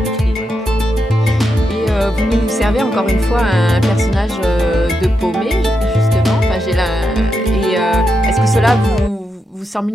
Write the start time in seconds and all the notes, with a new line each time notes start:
Already playing: A3 A4 C5
0.05 C4, shaker
0.19 A1 A3 C4 E4 D5, kick, shaker
0.35 A3, claves, shaker
0.49 A3, tabla na
0.66 A1 A4, shaker
0.80 A4, shaker
0.96 C4, shaker
1.10 A2 C4
1.26 C4, tabla tin, tabla ge, claves, shaker
1.40 A3, snare, shaker
1.57 A1 A4, tabla ge, shaker
1.70 G3
1.87 E3, kick, tabla tin, shaker
2.01 A1 A4, shaker
2.18 C4, tabla tin, claves, shaker
2.31 A1 A3
2.48 C4, shaker
2.61 A1 A3 E5, shaker
2.79 A4, tabla na, shaker
2.92 A3, tabla na
3.08 A1 A3, claves, shaker
3.22 A4, shaker
3.39 A3, shaker
3.52 A2 C4
3.69 C4, tabla tin, tabla ge, shaker
3.83 A3, snare, tabla na, shaker
3.99 A1 A4, claves, shaker
4.13 E4, kick, tabla tin
4.29 C4, tabla na, tabla tin, shaker
4.43 A1 A4, shaker
4.59 G3, tabla na, tabla tin, shaker
4.73 A1 D4
4.90 E4, tabla tin, tabla ge, claves, shaker
5.03 A1 A3 G4 C5, kick, shaker
5.21 A3, shaker
5.34 A3 G5, tabla na
5.51 A1 A4, claves, shaker
5.64 A4 E5, shaker
5.81 C4, shaker
5.95 A2 C4
6.12 C4, tabla tin, tabla ge, shaker
6.24 A3 E5, snare, shaker
6.42 A1 A4, tabla ge, claves, shaker
6.55 G3 C5
6.72 E3, kick, tabla tin, shaker
6.86 A1 A4, shaker
7.02 C4, tabla tin, shaker
7.16 A1 A3
7.32 C4, claves, shaker
7.45 A1 A3, shaker
7.63 A4, tabla na, shaker
7.76 A3 A5, tabla na
7.93 A1 A3, shaker
8.07 A4 G5, shaker
8.23 A3, claves, shaker
8.36 A2 C4
8.53 C4, tabla tin, tabla ge, shaker
8.67 A3 G5, snare, tabla na, shaker
8.84 A1 A4, shaker
8.97 A3 D5, kick, tabla tin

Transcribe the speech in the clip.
d'écrivain. Et euh, vous nous servez encore une fois un personnage euh, de paumé, ju- justement. Enfin, j'ai la... Et euh, est-ce que cela vous, vous semble...